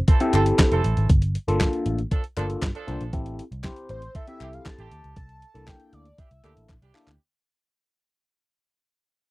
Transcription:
0.08 E3 C4 A4, kick, closed hi-hat
0.20 C4 E4 G4 A4, closed hi-hat
0.33 G1 E3 C4 A4, clap, closed hi-hat
0.46 closed hi-hat
0.59 kick, snare, clap, closed hi-hat
0.72 F1 E3 C4 A4, closed hi-hat
0.84 A1, closed hi-hat
0.97 G#1, closed hi-hat
1.09 G1, kick, closed hi-hat
1.22 closed hi-hat
1.35 closed hi-hat
1.48 G1 A#3 D4 F4 A4, closed hi-hat
1.60 kick, snare, clap, closed hi-hat
1.73 closed hi-hat
1.86 A1, closed hi-hat
1.98 closed hi-hat
2.11 F3 D4 A4, kick, closed hi-hat
2.24 closed hi-hat
2.37 G1 F3 A#3 D4 F4 A4, clap, closed hi-hat
2.50 closed hi-hat
2.62 G2, kick, snare, clap, closed hi-hat
2.75 F3 D4 A4, closed hi-hat
2.87 C2 A#3 D4 F4 C5, closed hi-hat
3.01 A#1, closed hi-hat
3.13 A1 C4 E4 G4 A4, kick, closed hi-hat
3.26 closed hi-hat
3.39 closed hi-hat
3.52 C2, closed hi-hat
3.64 C4 E4 G4 C5, kick, snare, clap, closed hi-hat
3.76 closed hi-hat
3.89 A1 C5, closed hi-hat
4.02 closed hi-hat
4.15 E3 C4 A4 E5, kick, closed hi-hat
4.27 C4 E4 G4 A4, closed hi-hat
4.40 C2 E3 C4 G4, clap, closed hi-hat
4.53 F5, closed hi-hat
4.65 A5, kick, snare, clap, closed hi-hat
4.78 A1 E3 C4 G4, closed hi-hat
4.91 D2, closed hi-hat
5.04 C#2, closed hi-hat
5.16 C2 A5, kick, closed hi-hat
5.29 closed hi-hat
5.42 closed hi-hat
5.54 C2 A#3 D4 E4 A4, closed hi-hat
5.67 G5, kick, snare, clap, closed hi-hat
5.80 closed hi-hat
5.93 D2 D5, closed hi-hat
6.05 closed hi-hat
6.18 E3 D4 G4 E5, kick, closed hi-hat
6.31 C2, closed hi-hat
6.43 D2 E3 A#3 D4 E4 G4 A4, clap, closed hi-hat
6.57 A1, closed hi-hat
6.69 A#1, kick, clap, closed hi-hat
6.82 C2 E3 D4 G4, closed hi-hat
6.94 A#3 D4 E4 A4, clap, open hi-hat
7.07 D2, clap, closed hi-hat

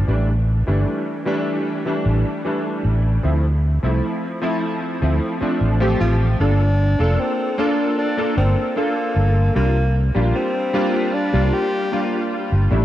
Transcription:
0.08 A1 E3 G3 A3 D4
0.67 G1 E3 G3 A3 D4
1.25 E3 G3 A3 D4
1.85 E3 G3 A3 D4
2.06 A1
2.45 E3 G3 A3 D4
2.85 A1
3.23 D2 F3 A3 C4 E4
3.83 C2 F3 A3 C4 E4
4.42 F3 A3 C4 E4
5.02 D2 F3 A3 C4 E4
5.41 F3 A3 C4 D4, muted fretless electric bass stroke
5.61 A1
5.80 F3 A3 C4 G4
6.00 A1 F4
6.39 G1 A#3 D4 F4 A4
6.99 F1 A#3 D4 F4 A4
7.19 C4
7.58 A#3 D4 F4 A4
7.98 D4
8.17 A#3 D4 F4 A4
8.37 G1 C4
8.76 A#3 D4 F4 A4
9.16 G1
9.55 C2 G3 A#3 D4 F4
10.15 A#1 G3 A#3 D4 F4
10.35 C4
10.73 G3 A#3 D4 F4
11.14 D4
11.33 C2 G3 A#3 D4 F4
11.54 G4
11.92 G3 A#3 D4 F4
12.52 G1
12.71 A1 G3 A3 D4 E4

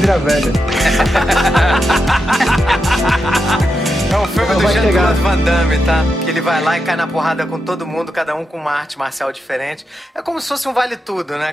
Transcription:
Already playing: C2 E3 A3 C4 D4 G4 A4 D5 D6 E6
0.04 kick, snare, shaker
0.29 F1, open hi-hat, high conga, shaker
0.43 F1, muted clean electric guitar stroke, cross-stick, closed hi-hat, shaker
0.54 F3 A3 C4 F4 G4 A4 E5 G5 E6, kick, closed hi-hat, shaker
0.68 cross-stick
0.80 F1, open hi-hat, high bongo, low conga, shaker
0.94 F4 G4 A4 C5, closed hi-hat, high conga, shaker
1.06 kick, snare, closed hi-hat, high bongo, shaker
1.19 F1, low conga
1.30 F3 A3 C4 G4 E5, open hi-hat, high bongo, shaker
1.45 closed hi-hat, shaker
1.56 C2 F4 G4 A4 D5, kick, closed hi-hat, shaker
1.70 high conga
1.82 open hi-hat, shaker
1.96 F1, closed hi-hat, shaker
2.07 kick, snare, closed hi-hat, shaker
2.21 low conga
2.32 open hi-hat, high conga, shaker
2.46 G1, muted clean electric guitar stroke, cross-stick, closed hi-hat, shaker
2.58 F3 G3 B3 D4 F4 G4 B4 D5 D6, kick, closed hi-hat, shaker
2.72 cross-stick
2.83 G1, kick, open hi-hat, high bongo, low conga, shaker
2.97 F4 G4 B4 E5, closed hi-hat, high conga, shaker
3.09 kick, snare, closed hi-hat, high bongo, shaker
3.23 G1, low conga
3.33 F3 G3 B3 D4 G4, open hi-hat, high bongo, shaker
3.49 closed hi-hat, shaker
3.60 D2 F4 G4 B4 E5, kick, closed hi-hat, shaker
3.75 high conga
3.86 open hi-hat, shaker
3.99 F1, open hi-hat, shaker
4.11 kick, snare, shaker
4.25 cross-stick
4.35 C2 E3 A3 C4 D4 E4 G4 A4 E5 D6, kick, crash, high conga
4.39 D5

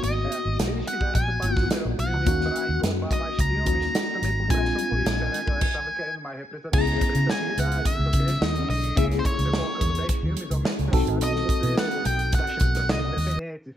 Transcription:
Already playing: A#3 B3 D#4 F#4
0.03 G#1 D#5, closed hi-hat
0.32 closed hi-hat
0.45 G#1
0.59 B1, snare, closed hi-hat
0.88 F#5, closed hi-hat
1.01 kick
1.15 A#1 G#5, kick, closed hi-hat
1.42 G#1 A#3 B3 D#4 F4, closed hi-hat
1.51 F#4
1.57 kick, snare
1.71 snare, closed hi-hat
1.85 A#1
1.99 B1 F#5, closed hi-hat
2.13 C#2
2.26 D#2 A#3 C#4 D#4 F#4, kick, closed hi-hat
2.41 snare
2.56 closed hi-hat
2.69 D#2
2.83 F#2, snare, closed hi-hat
3.11 D#5, kick, closed hi-hat
3.39 C#2 A#5, kick, closed hi-hat
3.65 D#2 A#3 C#4 D#4 F#4, kick, closed hi-hat
3.81 snare
3.95 snare, closed hi-hat
4.22 G#1, closed hi-hat
4.48 A#1 G#3 C4 D4 F4 G#5, kick, closed hi-hat
4.65 snare
4.79 closed hi-hat
4.92 A#1
5.05 A#1, snare, closed hi-hat
5.34 closed hi-hat
5.47 kick
5.61 kick, crash
6.72 C#2 B3 C#4 E4 G#4 A#5, kick, crash
6.87 closed hi-hat
7.01 kick, closed hi-hat
7.15 C#3, closed hi-hat
7.30 G#5, snare
7.58 C#2 F#5, closed hi-hat
7.72 closed hi-hat
7.85 E5, kick, closed hi-hat
7.99 C#2
8.13 C#3, kick, closed hi-hat
8.28 snare, closed hi-hat
8.41 D#2, snare
8.46 D#5
8.55 closed hi-hat
8.69 B1 D#5, open hi-hat
8.84 closed hi-hat
8.96 C#2 A#3 C#4 E4 G#4 E5, kick, closed hi-hat
9.11 snare, closed hi-hat
9.19 C5
9.25 C#5, kick, closed hi-hat
9.39 C#2, closed hi-hat
9.53 snare
9.81 E2, kick, closed hi-hat
9.95 closed hi-hat
10.09 kick, closed hi-hat
10.23 D#2
10.37 closed hi-hat
10.51 C#2, closed hi-hat
10.65 snare
10.79 C#2, closed hi-hat
10.91 B1 C4 D#4 F#4 A4, kick, open hi-hat
11.07 A1, closed hi-hat
11.21 B1 D#5, closed hi-hat
11.36 snare
11.49 kick, closed hi-hat
11.63 B2, closed hi-hat
11.78 F#5, snare
11.91 closed hi-hat
12.05 B1 G5, closed hi-hat
12.19 closed hi-hat
12.32 F#5, kick, closed hi-hat
12.47 closed hi-hat
12.60 B1, kick, closed hi-hat
12.75 snare, closed hi-hat
12.89 C2 D#5, snare
13.17 D#2, open hi-hat
13.31 closed hi-hat

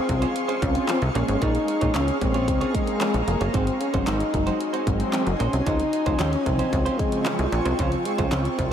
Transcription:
Already playing: C4 G#4 F5 C6 C#6, downlifter
0.09 C2 C4 C#4 F4, muted clean electric guitar stroke, kick, closed hi-hat
0.22 G#3 C#4 F4 C5, closed hi-hat
0.35 muted clean electric guitar stroke, closed hi-hat
0.48 G#3 C#4 F4 G#4 C5, closed hi-hat
0.62 C#2 C4 C#4 F4, muted clean electric guitar stroke, kick, closed hi-hat
0.75 muted clean electric guitar stroke, closed hi-hat
0.88 C4, snare, clap, closed hi-hat
1.02 C2, muted clean electric guitar stroke, closed hi-hat
1.15 A#1 G#3 A#3 C#4 F4 G#4 C#5 A#5, closed hi-hat
1.28 G#1, closed hi-hat
1.41 A#1 A#3 D#4 F4 G#4 C#5, kick, closed hi-hat
1.55 muted clean electric guitar stroke, closed hi-hat
1.68 muted clean electric guitar stroke, closed hi-hat
1.81 A#1 G#3 A#3 C#4 F4 G#4 C#5, kick, closed hi-hat
1.94 C#2 A#3 C#4 F4 G#4 C#5, snare, clap, closed hi-hat
2.08 muted clean electric guitar stroke, closed hi-hat
2.21 A#1 G#3 A#3 C4 C#4, muted clean electric guitar stroke, kick, closed hi-hat
2.34 A#3 F4 G#4 C#5, closed hi-hat
2.48 C#2, muted clean electric guitar stroke, kick, closed hi-hat
2.61 A#3 C#4 F4 G#4 C#5, closed hi-hat
2.74 G#3 A#3 C4, kick, closed hi-hat
2.87 muted clean electric guitar stroke, closed hi-hat
3.00 A#3 F4 G#4 C#5, snare, clap, closed hi-hat
3.14 A#1, closed hi-hat
3.27 F1 A#3, muted clean electric guitar stroke, closed hi-hat
3.40 F#1 A#3 F4 G#4 C#5, closed hi-hat
3.54 G#1 F#3 G#3 C4 D#4 F#4 C5 D#5 G#5 C6, kick, closed hi-hat
3.67 muted clean electric guitar stroke, closed hi-hat
3.80 C#4, muted clean electric guitar stroke, closed hi-hat
3.94 G#1 F#3 G#3 C4 D#4 F#4 C5, kick, closed hi-hat
4.07 G#1 G#3 D#4 F#4 C5, snare, clap, closed hi-hat
4.20 muted clean electric guitar stroke, closed hi-hat
4.33 F#1 F#3 G#3 C4, muted clean electric guitar stroke, kick, closed hi-hat
4.47 G#3 D#4 F#4 C5, closed hi-hat
4.60 muted clean electric guitar stroke, closed hi-hat
4.73 G#3 C4 D#4 F#4 C5, closed hi-hat
4.87 G#1 F#3 G#3 C4, muted clean electric guitar stroke, kick, closed hi-hat
5.00 muted clean electric guitar stroke, closed hi-hat
5.13 C4, snare, clap, closed hi-hat
5.26 F#1, muted clean electric guitar stroke, closed hi-hat
5.33 D#4
5.40 A#1 G#3 C#4 D#4 F#4 C5, closed hi-hat
5.53 C2, muted clean electric guitar stroke, closed hi-hat
5.66 C#2 C#3 F3 G#3 C4 C#4 D#4 F4 C5 C#6, kick, closed hi-hat
5.79 muted clean electric guitar stroke, closed hi-hat
5.93 muted clean electric guitar stroke, closed hi-hat
6.06 C#2 C#3 F3 G#3 C4 C#4 F4 C5, kick, closed hi-hat
6.19 D#2 G#3 C#4 F4 C5, snare, clap, closed hi-hat
6.33 muted clean electric guitar stroke, closed hi-hat
6.46 C2 C#3 F3 C4 D#4, muted clean electric guitar stroke, kick, closed hi-hat
6.59 G#3 C#4 F4 C5, closed hi-hat
6.73 C#2, muted clean electric guitar stroke, kick, closed hi-hat
6.86 F3 G#3 C#4 F4 C5, closed hi-hat
6.99 C#3 F3 G#3 C4, muted clean electric guitar stroke, kick, closed hi-hat
7.12 muted clean electric guitar stroke, closed hi-hat
7.25 G#3 C#4 F4 C5, snare, clap, closed hi-hat
7.39 C2, muted clean electric guitar stroke, closed hi-hat
7.52 A#1 F3, muted clean electric guitar stroke, closed hi-hat
7.65 C2 G#3 C#4 F4 C5, closed hi-hat
7.78 C#2 C#3 F3 G#3 C4 C#4 F4 C5 A#5, kick, closed hi-hat
7.92 muted clean electric guitar stroke, closed hi-hat
8.05 G#3, muted clean electric guitar stroke, closed hi-hat
8.18 C#2 C#3 F3 G#3 C4 C#4 F4 C5, kick, closed hi-hat
8.25 C#4
8.31 C#2 G#3 C4 C#4 F4 C5, snare, clap, closed hi-hat
8.45 muted clean electric guitar stroke, closed hi-hat
8.58 C2 C#3 F3 C4, muted clean electric guitar stroke, kick, closed hi-hat

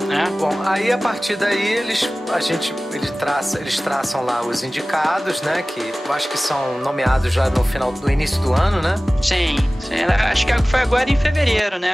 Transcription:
Already playing: B4 D5 F#5
0.00 G3 D4 E4 F#4 G4, snare, closed hi-hat, shaker
0.14 shaker
0.25 E2 G3 D4 E4 G4, open hi-hat
0.39 E2, closed hi-hat, shaker
0.51 snare, shaker
0.64 G3 D4 E4 F#4, closed hi-hat, shaker
0.76 E2, open hi-hat
0.89 closed hi-hat, shaker
1.01 B1 A3 B3 D4 F#4 D5 A5, snare, closed hi-hat, shaker
1.15 shaker
1.26 open hi-hat
1.39 F#1 A3 B3 D4 E4, closed hi-hat, shaker
1.52 snare, closed hi-hat, shaker
1.65 open hi-hat, shaker
1.76 A3 B3 D4 F#4, open hi-hat
1.90 closed hi-hat, shaker
2.02 A3 B3 D4 F#4 B4, snare, closed hi-hat, shaker
2.16 shaker
2.27 B1 A3 B3 D4 F#4, open hi-hat
2.41 B1, closed hi-hat, shaker
2.52 snare, shaker
2.66 A3 B3 D4 F#4, closed hi-hat, shaker
2.78 B1, open hi-hat
2.91 closed hi-hat, shaker
3.02 E2 G3 D4 E4 F#4 D5 B5, kick, snare, closed hi-hat, shaker
3.17 shaker
3.28 snare, open hi-hat
3.41 B1 G3 D4 E4 F#4, closed hi-hat, shaker
3.53 kick, snare, closed hi-hat, shaker
3.67 shaker
3.78 G3 D4 E4 F#4, snare, open hi-hat
3.92 closed hi-hat, shaker
4.03 G3 D4 E4 F#4 D5, kick, snare, closed hi-hat, shaker
4.17 shaker
4.29 E2, snare, open hi-hat
4.42 E2 G3 D4 E4 F#4, closed hi-hat, shaker
4.54 kick, snare, shaker
4.68 closed hi-hat, shaker
4.79 E2 G3 D4 E4 F#4, snare, open hi-hat
4.93 closed hi-hat, shaker
5.04 D2 F#3 D4 E4 F#4 D5 E5 C6, kick, snare, closed hi-hat, shaker
5.18 snare, shaker
5.30 snare, open hi-hat
5.43 F#3 D4 E4 F#4, snare, closed hi-hat, shaker
5.55 F#3 D4 E4 F#4 D5, kick, snare, closed hi-hat, shaker
5.69 snare, open hi-hat, shaker
5.80 snare, open hi-hat
5.93 F#3 D4 E4 F#4, snare, closed hi-hat, shaker
6.05 F#3 D4 E4 F#4 D5, kick, snare, closed hi-hat, shaker
6.12 snare
6.19 snare, shaker
6.25 snare
6.30 D2 F#3 D4 E4 F#4 D5, snare, open hi-hat
6.37 snare
6.44 D2, snare, closed hi-hat, shaker
6.50 snare
6.56 D5
6.81 D5
7.06 E2 G3 D4 E4 F#4 B4 F#5 B5 D6, kick, closed hi-hat, crash, shaker
7.20 shaker
7.32 open hi-hat
7.45 B1 G3 D4 E4 F#4, closed hi-hat, shaker
7.56 kick, clap, closed hi-hat, shaker
7.70 shaker
7.81 G3 D4 E4 F#4, open hi-hat
7.95 closed hi-hat, shaker
8.07 G3 D4 E4 F#4 G4, kick, closed hi-hat, shaker
8.21 shaker
8.32 E2 G3 D4 E4 G4, open hi-hat
8.46 E2, closed hi-hat, shaker
8.57 kick, clap, shaker
8.71 G3 D4 E4 F#4, closed hi-hat, shaker
8.83 E2, open hi-hat
8.90 closed hi-hat
8.96 closed hi-hat, shaker
9.08 B1 A3 B3 D4 F#4 D5 A5, kick, closed hi-hat, shaker
9.21 open hi-hat, shaker
9.33 open hi-hat
9.46 F#1 A3 B3 D4 E4, closed hi-hat, shaker
9.58 kick, clap, closed hi-hat, shaker
9.72 shaker
9.83 A3 B3 D4 F#4, open hi-hat
9.97 closed hi-hat, shaker
10.08 A3 B3 D4 F#4 B4, kick, closed hi-hat, shaker
10.23 shaker
10.34 B1 A3 B3 D4 F#4, open hi-hat
10.47 B1, closed hi-hat, shaker
10.59 kick, clap, shaker
10.72 A3 B3 D4 F#4, closed hi-hat, shaker
10.84 B1, open hi-hat
10.91 closed hi-hat
10.98 closed hi-hat, shaker
11.09 E2 G3 D4 E4 F#4 D5 D6, kick, closed hi-hat, shaker
11.23 shaker
11.35 open hi-hat
11.48 B1 G3 D4 E4 F#4, closed hi-hat, shaker

